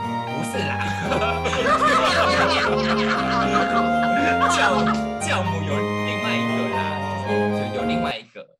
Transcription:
Already playing: violin A#4 A#5
0.01 cello A#2, harpsichord A#2 A#4
0.27 harpsichord D#4, violin G5
0.53 cello G2, harpsichord G2 G4, violin G#5
0.80 harpsichord A#4
1.05 cello E2, harpsichord E2, violin C5 G5
1.32 harpsichord A#4
1.58 cello C2, harpsichord C2 G4, violin E5
1.85 harpsichord A#4, violin C5
2.09 cello F2, harpsichord F2, violin D5
2.37 harpsichord G#4
2.62 cello D2, harpsichord D2 G#3, violin C5
2.90 harpsichord G#4
3.14 cello C2, harpsichord C2 C5, violin D5 F5
3.42 harpsichord G#3
3.66 cello D#2, harpsichord D#2 G#4, violin C5
3.94 harpsichord C5
4.18 cello F2, harpsichord F2, violin A#4
4.44 harpsichord A#4
4.69 cello D2, harpsichord D2 G#4, violin D5
4.97 harpsichord A#4
5.20 cello G2, harpsichord G2, violin D#5 G5
5.45 harpsichord G5, violin A#5
5.71 cello G#2, harpsichord G#2 D#5, violin C6
5.98 harpsichord G5
6.22 cello A#2, harpsichord A#2 A#4
6.48 harpsichord G4
6.73 cello G2, harpsichord G2 D#5, violin A#5
7.01 harpsichord A#4
7.24 cello G#2, harpsichord G#2 G#3, violin C5 G#5
7.53 harpsichord D#5, violin G5
7.78 cello D#2, harpsichord D#2 D#4, violin F5
8.05 harpsichord D#5

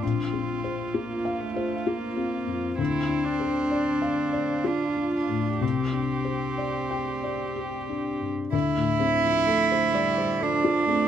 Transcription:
0.01 felt piano A#1, cello C4, viola F4
0.33 felt piano C4
0.64 felt piano C5
0.94 cello A#3, felt piano F4
1.25 felt piano F5
1.40 cello A3
1.56 felt piano C5
1.87 cello A#3, felt piano F4
2.17 felt piano C4
2.47 felt piano F2
2.78 felt piano D2, cello C4, viola E4
3.09 felt piano D4
3.25 viola D4
3.40 felt piano C5
3.71 felt piano D5
4.02 felt piano F5
4.33 felt piano D5
4.64 cello D4, felt piano F4, viola F4
4.96 felt piano D4
5.15 cello D4
5.29 felt piano A2
5.61 felt piano C2, cello C4, viola G4
5.93 felt piano D4
6.25 felt piano C5
6.58 felt piano D5
6.91 felt piano G5
7.23 felt piano D5
7.56 felt piano G4
7.89 felt piano D4
8.21 felt piano G2
8.52 felt piano D2, cello E4
8.76 felt piano A2
9.00 felt piano C4
9.24 felt piano F3
9.47 viola A3, felt piano A4
9.72 felt piano C5
9.94 viola G3, felt piano D5
10.18 felt piano C5
10.40 viola F3, cello D4, felt piano A4
10.64 felt piano F4
10.88 viola A3, felt piano C4

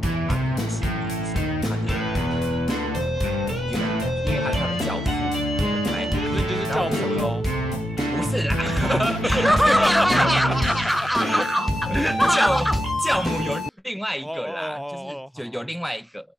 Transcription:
0.03 fingered electric bass E2, overdriven electric guitar E3, kick, closed hi-hat
0.30 fingered electric bass C2, overdriven electric guitar C3, kick, closed hi-hat
0.55 fingered electric bass A1, overdriven electric guitar A2, snare, closed hi-hat
0.83 fingered electric bass A1, overdriven electric guitar A2, kick, closed hi-hat
1.10 closed hi-hat
1.36 fingered electric bass D#2, overdriven electric guitar D#3, kick, closed hi-hat
1.62 fingered electric bass A1, overdriven electric guitar A2, snare, closed hi-hat
1.89 fingered electric bass A1, overdriven electric guitar A2, electric slide guitar B4, kick, closed hi-hat
2.15 fingered electric bass E1, overdriven electric guitar E2, kick, closed hi-hat
2.30 snare
2.42 closed hi-hat
2.67 fingered electric bass D2, overdriven electric guitar D3, snare, closed hi-hat
2.95 fingered electric bass E1, overdriven electric guitar E2, electric slide guitar C5, closed hi-hat
3.20 fingered electric bass G1, overdriven electric guitar G2, kick, closed hi-hat
3.47 fingered electric bass E1, overdriven electric guitar E2, electric slide guitar B4, closed hi-hat
3.73 fingered electric bass A1, overdriven electric guitar A2, snare, closed hi-hat
4.00 fingered electric bass E1, overdriven electric guitar E2, electric slide guitar C5, closed hi-hat
4.27 fingered electric bass A2, overdriven electric guitar A3, kick, closed hi-hat
4.53 fingered electric bass F2, overdriven electric guitar F3, electric slide guitar D5, kick, closed hi-hat
4.79 fingered electric bass D2, overdriven electric guitar D3, electric slide guitar E5, snare, closed hi-hat
5.06 fingered electric bass D2, overdriven electric guitar D3, electric slide guitar F#5, kick, closed hi-hat
5.32 electric slide guitar D5, closed hi-hat
5.59 fingered electric bass G#2, overdriven electric guitar G#3, kick, closed hi-hat
5.85 fingered electric bass D2, overdriven electric guitar D3, electric slide guitar D5, snare, closed hi-hat
6.11 fingered electric bass D2, overdriven electric guitar D3, electric slide guitar A4, kick, closed hi-hat
6.38 fingered electric bass A1, overdriven electric guitar A2, kick, closed hi-hat
6.53 snare
6.65 closed hi-hat
6.91 fingered electric bass G2, overdriven electric guitar G3, snare, closed hi-hat
7.18 fingered electric bass A1, overdriven electric guitar A2, closed hi-hat
7.44 fingered electric bass C2, overdriven electric guitar C3, kick, closed hi-hat
7.72 fingered electric bass A1, overdriven electric guitar A2, closed hi-hat
7.98 fingered electric bass D2, overdriven electric guitar D3, snare, closed hi-hat
8.24 fingered electric bass A1, overdriven electric guitar A2, closed hi-hat
8.50 fingered electric bass E2, overdriven electric guitar E3, kick, closed hi-hat
8.76 fingered electric bass C2, overdriven electric guitar C3, kick, closed hi-hat
9.03 fingered electric bass A1, overdriven electric guitar A2, snare, closed hi-hat
9.30 fingered electric bass A1, overdriven electric guitar A2, kick, closed hi-hat
9.56 fingered electric bass G1, overdriven electric guitar G2, kick, closed hi-hat
9.83 closed hi-hat
10.09 fingered electric bass C2, overdriven electric guitar C3, snare, closed hi-hat
10.36 high tom
10.50 snare
10.62 fingered electric bass A1, kick, crash
10.89 open hi-hat
11.15 fingered electric bass A2, electric slide guitar E5, snare, open hi-hat
11.29 electric slide guitar A5
11.42 open hi-hat
11.68 fingered electric bass A1, kick, open hi-hat
11.82 fingered electric bass A1
11.94 kick, open hi-hat
12.07 fingered electric bass A2, electric slide guitar G5
12.20 fingered electric bass A1, snare, open hi-hat
12.47 fingered electric bass C#2, open hi-hat
12.61 electric slide guitar A5
12.72 fingered electric bass D2, kick, open hi-hat
12.86 electric slide guitar C6
12.99 open hi-hat
13.13 fingered electric bass A1
13.25 fingered electric bass D2, electric slide guitar A5, snare, open hi-hat
13.38 fingered electric bass A1
13.52 open hi-hat

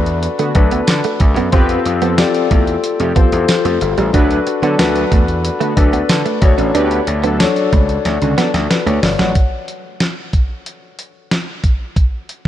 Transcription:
Already playing: slap bass E2, grand piano D4 F#4 A4 B4
0.06 closed hi-hat
0.23 closed hi-hat
0.39 analog polysynth D3 B3 F#4, clean electric guitar A3, closed hi-hat
0.55 slap bass D2, analog polysynth F#3 D4 A4, grand piano D4 F#4 A4 B4, muted clean electric guitar stroke, kick, closed hi-hat
0.71 clean electric guitar B3, closed hi-hat
0.87 slap bass D3, snare, closed hi-hat, tambourine
1.04 clean electric guitar A3, closed hi-hat
1.20 slap bass D2, muted clean electric guitar stroke, kick, closed hi-hat
1.36 slap bass F#2, clean electric guitar B3, closed hi-hat
1.52 slap bass F2, analog polysynth B3 G4 B4, clean electric guitar C4, grand piano C4 F4 G4 A4, kick, closed hi-hat
1.69 closed hi-hat
1.85 slap bass F2, muted clean electric guitar stroke, closed hi-hat
2.02 analog polysynth F3 C4 A4, clean electric guitar B3, closed hi-hat
2.17 grand piano F4 G4 A4 D5, snare, closed hi-hat, tambourine
2.34 closed hi-hat
2.51 slap bass E2, clean electric guitar A3, kick, closed hi-hat
2.67 closed hi-hat
2.84 closed hi-hat
3.00 slap bass F2, analog polysynth C3 A3 G4, closed hi-hat
3.15 analog polysynth F3 C4 A4, clean electric guitar B3, grand piano F4 G4 A4 C5, kick, closed hi-hat
3.32 slap bass E2, closed hi-hat
3.48 snare, closed hi-hat, tambourine
3.65 slap bass F2, clean electric guitar A3, closed hi-hat
3.81 slap bass G1, muted clean electric guitar stroke, closed hi-hat
3.97 slap bass A1, clean electric guitar G3, closed hi-hat
4.13 slap bass D2, analog polysynth F#3 D4 B4, grand piano D4 F#4 A4 B4, clean electric guitar D4, kick, closed hi-hat
4.31 closed hi-hat
4.47 muted clean electric guitar stroke, closed hi-hat
4.62 slap bass D3, analog polysynth F#3 D4 A4, clean electric guitar B3, closed hi-hat
4.78 slap bass D2, grand piano D4 F#4 A4 B4, snare, closed hi-hat, tambourine
4.96 closed hi-hat
5.12 slap bass E2, clean electric guitar A3, kick, closed hi-hat
5.28 closed hi-hat
5.45 closed hi-hat
5.60 analog polysynth D3 B3 F#4, clean electric guitar A3, closed hi-hat
5.76 slap bass D2, analog polysynth F#3 D4 A4, grand piano D4 F#4 A4 B4, muted clean electric guitar stroke, kick, closed hi-hat
5.93 clean electric guitar B3, closed hi-hat
6.09 slap bass D3, snare, closed hi-hat, tambourine
6.26 clean electric guitar A3, closed hi-hat
6.41 slap bass D2, grand piano D4 F#4 A4 C#5, muted clean electric guitar stroke, kick, closed hi-hat
6.58 slap bass A1, clean electric guitar C#4, closed hi-hat
6.75 slap bass D2, analog polysynth B3 G4 B4, clean electric guitar D4, closed hi-hat
6.91 closed hi-hat
7.07 slap bass D2, muted clean electric guitar stroke, closed hi-hat
7.23 analog polysynth F#3 D4 A4, clean electric guitar B3, closed hi-hat
7.39 grand piano D4 F#4 A4 C#5, snare, closed hi-hat, tambourine
7.56 closed hi-hat
7.73 slap bass C#2, clean electric guitar A3, kick, closed hi-hat
7.89 closed hi-hat
8.05 slap bass D2, snare, closed hi-hat
8.21 slap bass C#2, analog polysynth D3 C#4 F#4, closed hi-hat
8.38 analog polysynth F#3 D4 A4, clean electric guitar B3, snare, closed hi-hat
8.54 slap bass D2, snare, closed hi-hat
8.70 grand piano F#4 B4, snare, closed hi-hat
8.86 slap bass D2, clean electric guitar A3, grand piano F#4 C#5, closed hi-hat
9.02 slap bass G1, grand piano A4 D5, muted clean electric guitar stroke, snare, open hi-hat
9.18 slap bass A1, clean electric guitar F#3, grand piano C#5 F#5, snare, closed hi-hat
9.35 kick, closed hi-hat
9.68 closed hi-hat
10.00 snare, closed hi-hat
10.33 kick, closed hi-hat
10.66 closed hi-hat
10.99 closed hi-hat
11.31 snare, closed hi-hat
11.64 kick, closed hi-hat
11.96 kick, closed hi-hat
12.29 closed hi-hat

